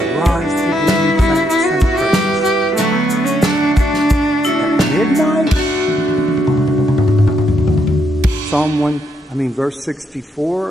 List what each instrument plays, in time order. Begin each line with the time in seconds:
Already playing: steel-string acoustic guitar E2 E3 G3 B3 E4 F#4
0.26 cello C#4, kick, shaker
0.42 cello D4
0.57 shaker
0.72 cello E4
0.87 steel-string acoustic guitar G3 B3 E4 F#4, snare, clap, shaker
1.17 steel-string acoustic guitar G3 B3 E4 F#4, cello E4, kick, shaker
1.35 shaker
1.49 cello E4, shaker
1.65 cello F#4
1.81 steel-string acoustic guitar G3 B3 E4 F#4, kick, shaker
1.97 cello G4, shaker
2.13 steel-string acoustic guitar G3 B3 E4, snare, clap, shaker
2.43 cello G4, shaker
2.76 steel-string acoustic guitar D3 F#3 A3 D4 F#4, cello A3, shaker
2.92 cello B3
3.10 shaker
3.25 cello C#4, shaker
3.42 steel-string acoustic guitar F#3 A3 D4 F#4, cello D4, snare, clap, shaker
3.77 steel-string acoustic guitar A3 D4 F#4, cello D4, kick, shaker
3.93 snare
4.10 kick, shaker
4.44 steel-string acoustic guitar A3 D4 F#4, vibraphone E4, shaker
4.79 steel-string acoustic guitar F#3 A3 D4 F#4, vibraphone D4, snare, clap, shaker
5.15 shaker
5.47 steel-string acoustic guitar D3
5.51 steel-string acoustic guitar A3, vibraphone F#4, kick, clap, crash
5.56 steel-string acoustic guitar D4 F#4
5.88 high tom
5.98 high tom
6.08 high tom
6.18 high tom
6.28 high tom
6.37 high tom
6.47 mid tom
6.57 mid tom
6.67 mid tom
6.78 mid tom
6.88 mid tom
6.98 mid tom
7.08 mid tom
7.18 mid tom
7.27 mid tom
7.38 mid tom
7.48 floor tom
7.58 floor tom
7.67 floor tom
7.77 floor tom
7.87 floor tom
8.24 kick, crash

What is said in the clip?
rise to give you thanks and praise. At midnight? Psalm 1, I mean, verse 64